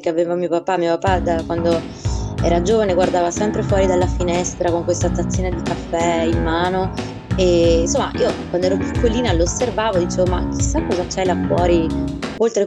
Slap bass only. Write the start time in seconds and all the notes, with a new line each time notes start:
1.07 C#2
1.57 F#1
1.90 muted slap bass stroke
2.05 G#1
2.38 B1
2.88 C#2
3.36 E2
3.53 C2
3.70 C#2
4.20 F#1
4.53 muted slap bass stroke
4.68 G#1
5.01 B1
5.52 C#2
6.00 E2
6.17 D#2
6.33 E2
6.83 G#1
7.16 muted slap bass stroke
7.31 B1
7.64 C#2
8.14 E2
8.63 F#2
8.80 D#2
8.95 E2
9.46 G#1
9.79 muted slap bass stroke
9.95 B1
10.27 C#2
10.77 E2
11.26 F#2
11.43 C2
11.58 C#2